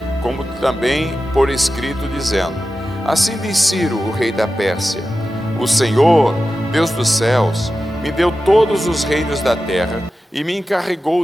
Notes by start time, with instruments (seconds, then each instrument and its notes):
Already playing: violin section E5, ambient pad E5
0.03 cello section C2, double bass section C2, analog synth bass C2, ambient pad G3 C4 C5, viola section E4 G4, violin section C5
0.35 analog synth bass C2
0.67 analog synth bass C2
0.98 analog synth bass C3
1.29 analog synth bass C2
1.61 analog synth bass C2
1.93 analog synth bass C2
2.25 analog synth bass C2
2.55 double bass section G1, analog synth bass G2, cello section G2, ambient pad A#3 D4 D5, violin section A#4 G5
2.87 analog synth bass G2
3.18 analog synth bass G2, viola section D4
3.50 analog synth bass G3
3.82 analog synth bass G2
4.14 analog synth bass G2
4.46 analog synth bass G2
4.77 analog synth bass G2
5.08 double bass section A1, cello section A2, analog synth bass A2, ambient pad E3 A3 C#5 E5, viola section C#4 E4, violin section A4 E5
5.40 analog synth bass A2
5.72 analog synth bass A2
6.04 analog synth bass A3
6.36 analog synth bass A2
6.67 analog synth bass A2
6.98 analog synth bass A2
7.29 analog synth bass A2
7.61 analog synth bass D2, double bass section D2, cello section D3, ambient pad F3 D5, viola section D4 F4, violin section A4 E5
7.93 analog synth bass D2
8.25 analog synth bass D2
8.57 analog synth bass D3
8.88 analog synth bass D2
9.20 analog synth bass D2
9.51 analog synth bass D2
9.83 analog synth bass D2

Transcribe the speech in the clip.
como também por escrito, dizendo: Assim diz Ciro, o rei da Pérsia: O Senhor, Deus dos céus, me deu todos os reinos da terra e me encarregou